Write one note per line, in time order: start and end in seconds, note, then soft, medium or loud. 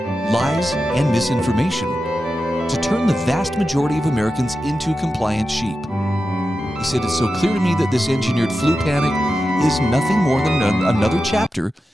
0.00 0.66 A3 soft
0.00 0.68 E4 soft
0.00 0.69 G4 soft
0.00 1.68 A5 medium
0.06 0.37 F#2 medium
0.06 0.36 F#2 medium
0.06 0.41 D5 medium
0.39 0.69 E2 soft
0.39 0.70 E2 medium
0.39 0.59 E5 medium
0.57 0.73 C5 medium
0.68 1.03 D2 medium
0.68 1.35 A3 soft
0.68 1.68 C4 soft
0.68 1.69 F#4 soft
0.68 0.91 D5 loud
0.73 1.03 D2 soft
0.90 1.05 B4 medium
1.05 1.37 F#2 medium
1.05 1.36 F#2 medium
1.05 1.24 C5 medium
1.23 1.40 B4 medium
1.38 1.70 E2 medium
1.38 1.69 E2 medium
1.38 1.72 A4 medium
1.69 3.74 E2 medium
1.69 3.75 E2 soft
1.69 3.74 B3 soft
1.69 3.74 G4 soft
1.69 2.05 B4 medium
1.69 2.75 B5 medium
2.05 2.22 C5 medium
2.24 2.40 D5 medium
2.40 2.60 C5 medium
2.59 2.74 E5 medium
2.74 3.11 D5 medium
2.74 3.78 G5 medium
3.09 3.27 C5 medium
3.28 3.46 B4 medium
3.44 3.78 G4 medium
3.74 5.65 D2 soft
3.74 5.83 A3 soft
3.74 5.84 D4 soft
3.74 5.84 F#4 soft
3.78 5.65 D2 soft
3.78 5.51 A4 medium
3.78 4.58 F#5 medium
4.83 5.20 F#5 medium
5.19 5.54 G5 medium
5.55 5.89 A5 medium
5.85 6.21 G2 medium
5.85 6.21 B3 soft
5.85 6.21 D4 soft
5.85 6.89 G4 soft
5.85 6.60 B5 medium
5.90 6.20 G2 soft
5.90 6.88 G5 medium
6.23 6.57 F#2 medium
6.23 6.55 F#2 medium
6.58 6.93 D2 medium
6.58 6.89 D2 medium
6.58 6.77 C6 medium
6.75 6.92 E6 medium
6.88 7.26 E2 medium
6.88 7.23 B3 soft
6.88 7.89 E4 soft
6.88 7.90 G4 soft
6.92 7.23 E2 soft
6.92 7.95 F#5 medium
6.92 7.28 D6 medium
7.26 7.59 F#2 medium
7.26 7.57 F#2 medium
7.26 7.43 E6 medium
7.43 7.58 C6 medium
7.59 7.90 G2 medium
7.59 7.93 G2 medium
7.59 7.92 B5 medium
7.90 8.29 A2 medium
7.90 8.88 A3 soft
7.90 8.90 E4 soft
7.90 8.91 G4 soft
7.90 8.93 E5 medium
7.90 8.28 C6 medium
7.94 8.25 A2 medium
8.27 8.60 F#2 medium
8.27 8.58 F#2 medium
8.27 8.60 D6 medium
8.60 8.94 E2 medium
8.60 8.92 E2 medium
8.60 8.77 E6 loud
8.78 8.85 C6 medium
8.90 9.57 A3 medium
8.90 9.90 C4 medium
8.90 9.91 F#4 soft
8.90 10.97 F#5 medium
8.90 9.11 D6 loud
8.95 9.29 D2 medium
8.95 9.25 D2 medium
9.12 9.29 B5 loud
9.28 9.62 F#2 medium
9.28 9.58 F#2 medium
9.28 9.45 C6 loud
9.46 9.62 B5 medium
9.61 9.94 E2 medium
9.61 9.91 E2 medium
9.61 9.77 A5 medium
9.78 9.93 C6 loud
9.91 10.28 D#2 medium
9.91 10.26 A3 medium
9.91 10.91 B3 medium
9.91 10.92 F#4 medium
9.91 10.27 B5 loud
9.95 10.26 D#2 medium
10.28 10.61 E2 medium
10.28 10.59 E2 medium
10.28 10.48 C6 medium
10.46 10.63 D#6 loud
10.62 10.92 F#2 medium
10.62 10.95 F#2 medium
10.62 10.79 C6 loud
10.80 10.87 E6 medium
10.93 11.29 E2 medium
10.93 11.26 E2 medium
10.93 11.27 B3 medium
10.93 11.46 G4 medium
10.93 10.99 A5 medium
10.97 11.46 G5 medium
10.97 11.46 D6 loud
11.29 11.46 F#2 medium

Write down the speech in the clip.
lies, and misinformation to turn the vast majority of Americans into compliant sheep. He said, It's so clear to me that this engineered flu panic is nothing more than another chapter